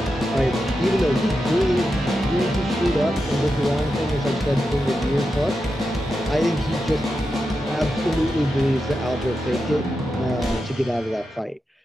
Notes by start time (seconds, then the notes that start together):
0.06 E1 E2 B2 E3 G#3 B3 E4, kick, crash
0.21 A1 E2 B2 E3 G#3 B3 E4, snare
0.37 E1 E2 B2 E3 G#3 B3 E4 B4, kick, crash
0.52 B1 E2 B2 E3 G#3 B3 C#4 E4 C#5, snare
0.68 B1 B2 D#3 F#3 B3 C#4 D#4 C#5, kick, crash
0.84 B1 B2 D#3 F#3 B3 D#4, snare
0.89 B3 B4
0.99 B1 B2 D#3 F#3 B3 D#4, kick, crash
1.14 B1 B2 D#3 F#3 B3 D#4 D#5, snare
1.23 D#4 D#5
1.29 B1 B2 D#3 F#3 B3 D#4, kick, crash
1.45 B1 B2 D#3 F#3 B3 D#4, snare
1.60 F#1 B2 D#3 F#3 B3 D4 D#4 D5, kick, crash
1.77 C2 C3 G3 C4 E4, snare
1.85 E3 E4
1.92 C2 C3 G3 C4 E4, kick, crash
2.06 C2 C3 F#3 G3 C4 F#4, snare
2.10 E4
2.22 C2 C3 G3 C4 E4, kick, crash
2.37 C2 C3 G3 C4 E4 G4, snare
2.53 C2 C3 G3 C4 E4, kick, crash
2.70 E2 C3 G3 C4 E4, snare
2.85 C2 C3 G3 C4 E4 C5, kick, snare
3.01 G2 C3 G3 C4 D4 E4 D5, floor tom
3.16 E1 E2 B2 E3 G#3 B3 E4, kick, crash
3.31 E1 E2 B2 E3 G#3 B3 E4, snare
3.46 B1 E2 B2 E3 G#3 B3 E4, kick, open hi-hat
3.63 E1 E2 B2 E3 G#3 B3 E4, snare
3.78 E1 E2 B2 E3 G#3 B3 E4, kick, open hi-hat
3.93 E1 E2 B2 E3 G#3 B3 E4, snare
4.08 A1 E2 B2 E3 G#3 B3 E4, kick, open hi-hat
4.25 B1 B2 D#3 F#3 B3 D#4, snare
4.40 B1 B2 D#3 F#3 B3 D#4, kick, open hi-hat
4.54 B1 B2 D#3 F#3 B3 D#4, snare
4.71 F#1 B2 D#3 F#3 B3 D#4, kick, open hi-hat
4.85 B1 B2 D#3 F#3 B3 D#4, snare
5.02 B1 B2 D#3 F#3 B3 D#4, kick, open hi-hat
5.16 B1 B2 D#3 F#3 B3 D#4, snare
5.32 F#1 B2 D#3 F#3 B3 D#4, kick, open hi-hat
5.47 A1 A2 E3 A3 C#4 E4, snare
5.63 A1 A2 E3 A3 C#4 E4, kick, open hi-hat
5.78 A1 A2 E3 A3 C#4 E4, snare
5.93 E1 A2 E3 A3 C#4 E4, kick, open hi-hat
6.09 A1 A2 E3 A3 C#4 E4, snare
6.25 A1 A2 E3 A3 C#4 E4, kick, open hi-hat
6.40 A1 A2 E3 A3 C#4 E4, snare
6.56 E1 A2 E3 A3 C#4 E4, kick, open hi-hat
6.72 A1 A2 E3 A3 C#4 E4, snare
6.88 D2 D3 A3 D4 F#4, kick, open hi-hat
7.03 D2 D3 A3 D4 F#4, snare
7.18 A1 D3 A3 D4 F#4, kick, open hi-hat
7.34 D2 D3 A3 D4 F#4, snare
7.49 D2 D3 A3 D4 F#4, kick, snare
7.64 D2 D3 A3 D4 F#4, snare
7.81 A1 D3 A3 D4 F#4, kick, snare
7.97 D2 D3 A3 D4 F#4, snare
8.10 E1 E2 B2 E3 G#3 B3 E4, kick, crash
8.14 E3
8.28 kick, crash
8.44 crash
8.59 kick, crash
8.76 crash
8.90 kick, crash
9.06 crash
9.21 kick, crash
9.37 crash
9.53 snare
9.68 high tom
9.85 high tom
9.99 mid tom
10.14 mid tom
10.30 floor tom
10.38 E1 E2 B2 E3, kick
10.43 G#3 B3 E4, snare, crash